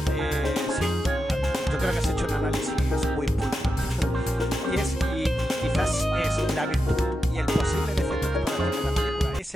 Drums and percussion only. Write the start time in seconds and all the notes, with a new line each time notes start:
0.07 kick, closed hi-hat
0.31 closed hi-hat
0.44 snare
0.56 snare, closed hi-hat
0.81 snare, open hi-hat
1.05 kick, closed hi-hat
1.30 kick, closed hi-hat
1.43 snare
1.55 snare, closed hi-hat
1.67 kick
1.79 open hi-hat
1.92 snare
2.04 kick, closed hi-hat
2.29 closed hi-hat
2.53 snare, closed hi-hat
2.78 kick, open hi-hat
3.03 kick, closed hi-hat
3.28 kick, closed hi-hat
3.41 snare
3.52 snare, closed hi-hat
3.65 kick
3.77 open hi-hat
3.89 snare
4.02 kick, closed hi-hat
4.27 closed hi-hat
4.39 snare
4.51 snare, closed hi-hat
4.76 snare, open hi-hat
5.01 kick, closed hi-hat
5.25 kick, closed hi-hat
5.38 snare
5.50 snare, closed hi-hat
5.75 kick, open hi-hat
6.00 closed hi-hat
6.24 closed hi-hat
6.37 snare
6.49 snare, closed hi-hat
6.74 kick, open hi-hat
6.99 kick, closed hi-hat
7.23 kick, closed hi-hat
7.48 snare, closed hi-hat
7.60 kick
7.73 open hi-hat
7.98 kick, closed hi-hat
8.22 closed hi-hat
8.47 snare, closed hi-hat
8.72 snare, open hi-hat
8.96 kick, closed hi-hat
9.21 kick, closed hi-hat
9.34 snare